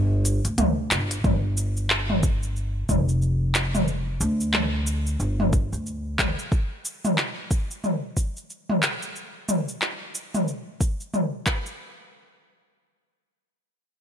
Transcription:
Already playing: G1
0.25 closed hi-hat, shaker
0.45 D2, closed hi-hat, shaker
0.58 D2, closed hi-hat, mid tom, shaker
0.91 G1, clap, closed hi-hat, shaker
1.11 closed hi-hat, shaker
1.24 G1, kick, mid tom, shaker
1.57 shaker
1.77 shaker
1.90 clap, shaker
2.10 mid tom
2.23 kick, shaker
2.43 shaker
2.56 shaker
2.89 F1, kick, mid tom, shaker
3.09 shaker
3.22 shaker
3.55 clap, shaker
3.75 mid tom, shaker
3.88 shaker
4.21 D2, shaker
4.40 shaker
4.54 clap, mid tom, shaker
4.87 shaker
5.07 shaker
5.20 G1, shaker
5.40 mid tom
5.53 kick, shaker
5.73 D2, shaker
5.86 shaker
6.19 kick, clap, mid tom, shaker
6.39 shaker
6.52 kick, shaker
6.85 shaker
7.05 mid tom, shaker
7.18 clap, shaker
7.51 kick, shaker
7.71 shaker
7.84 mid tom, shaker
8.17 kick, shaker
8.37 shaker
8.50 shaker
8.70 mid tom
8.83 clap, shaker
9.03 shaker
9.16 shaker
9.49 mid tom, shaker
9.68 shaker
9.82 clap, shaker
10.15 shaker
10.34 mid tom, shaker
10.48 shaker
10.81 kick, shaker
11.00 shaker
11.14 mid tom, shaker
11.46 kick, clap, shaker
11.66 shaker

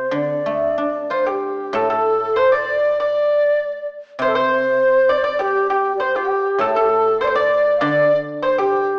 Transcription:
Already playing: C3 C5
0.11 D3 D5
0.46 A3
0.78 D4
1.10 F4 C5
1.26 G4
1.73 A2 A4
1.90 A4
2.18 G4
2.36 C5
2.52 D5
3.00 D5
4.19 C3 C5
4.28 A4
4.35 C5
5.09 D5
5.18 C5
5.24 D5
5.39 G4
5.70 G4
5.97 C5 D5
6.02 C5
6.16 G4
6.58 A2 A4
6.74 A4
6.81 G4
6.90 A4
7.21 C5 D5
7.27 C5
7.35 D5
7.78 D3 D5 F5
7.84 D5
8.42 C5
8.58 G4

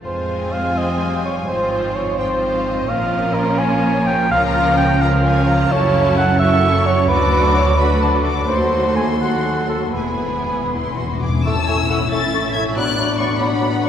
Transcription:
0.04 F1 F2 G#3 C4 F4 C5 G#5
0.53 F5
0.78 D#5
1.01 G3
1.25 C#5
1.47 G#1 G#2 F3 C4 F4 C5
1.71 C5
1.95 C#5
2.19 F3 C4 F4 C5 G5
2.43 F5
2.65 D#5
2.88 A#1 A#2 F3 C#4 F4 A#4 F5
3.34 A#4
3.59 C#5 G#5
4.07 G5
4.31 C#2 C#3 F3 C#4 F4 A#4 F5 A#5
4.54 F5
4.77 G5
5.01 F3 C#4 F4 A#4 F5 A#5
5.25 G#5
5.48 A#5
5.71 F#1 F#2 F#3 C#4 E4 A4 C#5 A5
6.17 F#5
6.39 F#3 C#4 E4 A4 E5 C#6
6.86 C#5
7.08 D2 F#3 D4 A4 B4 D6
7.12 F#4
7.32 B4
7.55 C#5
7.77 F#3 D4 F#4 A4 B4 B5
8.02 A5
8.26 D6
8.48 D#2 F#3 A3 F#4 A4 C5 C6
8.96 G#5
9.21 F#3 A3 F#4 A4 F#5
9.69 A4
9.93 E1 E2 B3 E4 G#4 B4 G#5
10.02 E2
10.11 E2
10.20 E2
10.28 E2
10.38 E2
10.45 E2
10.53 E2
10.61 E2
10.69 E2 E4 C6
10.78 E2
10.85 E2
10.94 E2 F#4
11.03 E2
11.12 E2
11.20 E2 G#4 D6
11.28 E2
11.36 E2
11.44 A1 A2 A3 C#4 E4 E5 A5 C#6 E6
11.67 A3 E5 G#5 C#6
11.89 A3 E5 F#5 C#6
12.11 A3 E5 C#6 A6
12.34 A3 E5 C#6
12.54 A3 E5 C#6 G#6
12.76 F#3 B3 D4 D5 B5 F#6
12.97 F#3 D5 B5
13.19 F#3 D5 B5 C#6
13.40 F#3 D5 F#5 B5
13.61 F#3 D5 B5
13.83 F#3 D5 B5 C#6

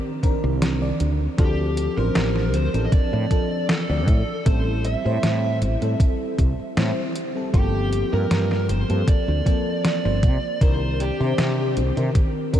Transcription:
Already playing: D#3 C4 D4 A#4
0.23 D#3 C4 D4 A#4, kick, closed hi-hat
0.44 C2
0.62 snare, closed hi-hat
0.80 D#3 C4 D4 D5
1.00 D2, closed hi-hat
1.37 D2 F3 C4 D4 G4 A4, kick, closed hi-hat
1.77 closed hi-hat
1.97 A1 F3 C4 D4 A#4 C5
2.15 A1, snare, closed hi-hat
2.36 snare
2.54 D2 C5, closed hi-hat
2.73 A1 F3 C4 D4 A4, closed hi-hat
2.86 D#5
2.92 D5, muted fretless electric bass stroke, kick, closed hi-hat
3.13 A2
3.30 F3 C4 D4 A4, kick, closed hi-hat
3.69 A4, snare, closed hi-hat
3.89 D2 F3 C4 D4 D5
4.08 A2, kick, closed hi-hat
4.45 A1 G3 C4 E4 A4 C5, kick, closed hi-hat
4.84 E5, closed hi-hat
5.04 A2 G3 C4 E4 C5
5.23 A2, snare, closed hi-hat
5.62 A1, closed hi-hat
5.81 A2 G3 C4 E4 A4, closed hi-hat
6.00 kick, closed hi-hat
6.38 C2, kick, closed hi-hat
6.59 muted fretless electric bass stroke
6.76 A2 G3 C4 E4 C5, snare, closed hi-hat
7.16 closed hi-hat
7.35 G3 C4 E4 A4
7.53 G1 F3 A#3 C4 G4 A4, kick, closed hi-hat
7.93 closed hi-hat
8.12 G2 F3 A#3 C4 A#4
8.31 G2, snare, closed hi-hat
8.51 snare
8.69 G1 C5, closed hi-hat
8.89 G2 F3 A#3 C4 A4, closed hi-hat
9.07 D5, muted fretless electric bass stroke, kick, closed hi-hat
9.28 D2
9.45 F3 A#3 C4 A4, kick, closed hi-hat
9.85 D5, snare, closed hi-hat
10.04 G1 F3 A#3 C4 C5
10.23 C3, kick, closed hi-hat
10.61 C2 D#3 C4 D4 A#4 C5, kick, closed hi-hat
11.00 G4, closed hi-hat
11.19 C3 D#3 C4 D4 C5
11.38 C3, snare, closed hi-hat
11.77 C2, closed hi-hat
11.96 C3 D#3 C4 D4 A#4, closed hi-hat
12.15 kick, closed hi-hat
12.52 D#3 C4 D4 A#4, kick, closed hi-hat

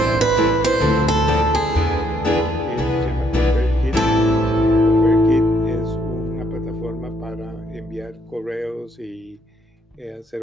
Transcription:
Already playing: A1 E3 G3 C4 E4 A4 C5
0.21 B4
0.37 E3 G3 C4 E4 A4
0.64 C5
0.80 D2 D3 F3 C4 D4 A4
1.08 A4
1.27 D3 F3 C4 D4 A4
1.55 G#4
1.74 E2 E3 B3 D4 G#4 B4
2.26 E3 B3 D4 G#4 B4
2.77 C2 E3 B3 D4 G#4 B4
3.33 B1 E3 B3 D4 G#4 B4
3.93 A1 A2 E3 G3 C4
3.97 E4 A4

